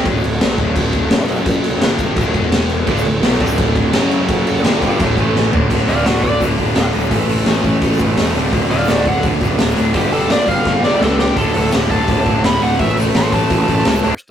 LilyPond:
<<
  \new Staff \with { instrumentName = "Lead electric guitar" } { \time 4/4 \key d \major \tempo 4 = 169 r1 | r1 | r1 | r1 |
r8 <d'' f''>8 <fis' d''>8 d''8 r2 | r1 | r8 <d'' f''>8 <fis' d''>8 fis''8 r2 | g'8 a'8 d''8 f''4 d''8 a'8 g'8 |
a'4 r8 a''4. b''8 fis''8 | e''8 r8 <a'' c'''>8 a''2~ a''8 | }
  \new Staff \with { instrumentName = "Distorted electric guitar" } { \clef bass \time 4/4 \key d \major <d, a, d>8 <d, a,>8 <b, fis b>8 <d, a, d>4. <fis, cis fis>4~ | <fis, cis fis>4 <g, d g>4 <d, a, d>8 <e, b, e>4. | <d, a, d>8 <d, a,>8 <b, fis b>8 <d, a, d>4. <fis, cis fis>4~ | <fis, cis fis>4 <g, d g>8 <g, d g>8 <d, a, d>8 <a, e a>4 <d, a, d>8 |
<d, a, d>8 <d, a, d>8 <d, a, d>8 <d, a, d>8 <d, a, d>8 <d, a, d>8 <d, a, d>8 <d, a, d>8 | <a, e a>8 <a, e a>8 <a, e a>8 <a, e a>8 <a, e a>8 <a, e a>8 <a, e a>8 <d, a, d>8 | <d, a, d>8 <d, a, d>8 <d, a, d>8 <d, a, d>8 <d, a, d>8 <d, a, d>8 <d, a, d>8 <d, a, d>8 | <g, d g>8 <g, d g>8 <g, d g>8 <g, d g>8 <g, d g>8 <g, d g>8 <g, d g>8 <g, d g>8 |
<d, a, d>8 <d, a, d>8 <d, a, d>8 <d, a, d>8 <d, a, d>8 <d, a, d>8 <d, a, d>8 <d, a, d>8 | <a, e a>8 <a, e a>8 <a, e a>8 <a, e a>8 <a, e a>8 <a, e a>8 <a, e a>8 <d, a, d>8 | }
  \new Staff \with { instrumentName = "Overdriven electric guitar" } { \clef bass \time 4/4 \key d \major r1 | r1 | <d, a, d>8 <d, a,>8 <b, fis b>8 <d, a, d>4. <fis, cis fis>4~ | <fis, cis fis>4 <g, d g>8 <g, d g>8 <d, a, d>8 <a, e a>4 <d, a, d>8 |
<d, a, d>8 <d, a, d>8 <d, a, d>8 <d, a, d>8 <d, a, d>8 <d, a, d>8 <d, a, d>8 <d, a, d>8 | <a, e a>8 <a, e a>8 <a, e a>8 <a, e a>8 <a, e a>8 <a, e a>8 <a, e a>8 <d, a, d>8 | <d, a, d>8 <d, a, d>8 <d, a, d>8 <d, a, d>8 <d, a, d>8 <d, a, d>8 <d, a, d>8 <d, a, d>8 | <g, d g>8 <g, d g>8 <g, d g>8 <g, d g>8 <g, d g>8 <g, d g>8 <g, d g>8 <g, d g>8 |
<d, a, d>8 <d, a, d>8 <d, a, d>8 <d, a, d>8 <d, a, d>8 <d, a, d>8 <d, a, d>8 <d, a, d>8 | <a, e a>8 <a, e a>8 <a, e a>8 <a, e a>8 <a, e a>8 <a, e a>8 <a, e a>8 <d, a, d>8 | }
  \new Staff \with { instrumentName = "Picked electric bass" } { \clef bass \time 4/4 \key d \major d,,8 d,,8 b,,8 d,,4. fis,,4~ | fis,,4 g,,4 d,,8 e,,4. | d,,8 d,,8 b,,8 d,,4. fis,,4~ | fis,,4 g,,8 g,,8 d,,8 a,,4 d,,8 |
d,,8 d,,8 d,,8 d,,8 d,,8 d,,8 d,,8 d,,8 | a,,4 a,,8 a,,8 a,,8 a,,8 e,,8 d,,8 | d,,8 d,,8 d,,8 d,,8 d,,8 d,,8 d,,8 d,,8 | g,,4 g,,8 g,,8 g,,8 g,,8 cis,4 |
d,,8 d,,8 d,,8 d,,8 d,,8 d,,8 d,,8 d,,8 | a,,4 a,,8 a,,8 a,,8 a,,8 cis,8 d,,8 | }
  \new DrumStaff \with { instrumentName = "Drums" } \drummode { \time 4/4 <cymc bd>8 cymc8 <cymc sn>8 <cymc bd>8 <cymc bd>8 <cymc bd>8 <cymc sn>8 cymc8 | <cymc bd>8 cymc8 <cymc sn>8 <cymc bd>8 <cymc bd>8 <cymc bd>8 <cymc sn>8 cymc8 | <cymc bd>8 cymc8 <cymc sn>8 <cymc bd>8 <cymc bd>8 <cymc bd>8 <cymc sn>8 cymc8 | <cymc bd>8 cymc8 <cymc sn>8 <cymc bd>8 <cymc bd>8 <cymc bd>8 sn8 tomfh8 |
<cymc bd>8 hho8 <hho sn>8 <hho bd>8 <hho bd>8 <hho bd>8 <hho sn>8 hho8 | <hho bd>8 hho8 <hho sn>8 <hho bd>8 <hho bd>8 <hho bd>8 <hho sn>8 hho8 | <hho bd>8 hho8 <hho sn>8 <hho bd>8 <hho bd>8 <hho bd>8 <hho sn>8 hho8 | <hho bd>8 hho8 <hho sn>8 <hho bd>8 <bd sn>8 sn8 sn8 sn8 |
<hho bd>8 hho8 <hho sn>8 <hho bd>8 <hho bd>8 <hho bd>8 <hho sn>8 hho8 | <hho bd>8 hho8 <hho sn>8 <hho bd>8 <hho bd>8 <hho bd>8 <hho sn>8 hho8 | }
>>